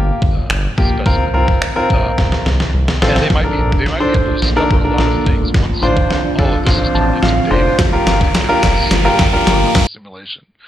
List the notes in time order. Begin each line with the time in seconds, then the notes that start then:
Already playing: G1 A#3 F4 G4
0.22 G1, kick
0.50 G1, finger snap
0.78 A#1 A#3 F4 G4, kick
1.06 C2 C4 F4 A#4, kick
1.34 C2 C4 F4 A#4
1.48 kick
1.62 finger snap
1.76 C4 F4 A#4
1.90 A#1, kick
2.18 C2, kick, snare
2.32 snare
2.46 C2, snare
2.60 snare
2.74 C2
2.88 snare
3.02 A1 C4 F4 A4, snare
3.16 snare
3.30 A#1 D3 F3 A#3 F4, kick, snare, riser
3.44 D4 A4 A#4
3.58 A#1
3.72 D4, kick
3.86 snare
4.00 D4 A4 C5
4.14 A1, kick
4.42 A#1 F3, snare
4.56 D4 A4 A#4
4.71 A#1, kick
4.84 D4 A4 A#4
4.98 A#1 F4, snare
5.26 G1 A#3, kick
5.40 A3
5.54 A1 F3 C4, kick, snare
5.82 A1 D4 F4 C5
5.96 D4, kick
6.10 snare
6.25 D4
6.38 G1 D4 F4 A4, kick
6.66 A1 F3 D4 F4 C5, kick, snare
6.95 A1 A5
7.09 D4
7.23 A1 F4 F5, snare
7.50 F1 C4 D4 F4 C5
7.65 A3
7.79 G1 F3 G3 A#3 F4, kick, snare, closed hi-hat
7.92 F4 G4 A#4
8.07 G1, snare, closed hi-hat
8.21 D4, kick
8.35 snare, closed hi-hat
8.49 D4 F4 G4 A#4
8.63 F1, kick, snare, closed hi-hat
8.91 G1 F3, snare, closed hi-hat
9.05 F4 G4 A#4
9.19 G1, kick, snare, closed hi-hat
9.33 D4 F4 G4 A#4
9.47 G1 F4, snare, closed hi-hat
9.75 G1 A#3, kick, snare, open hi-hat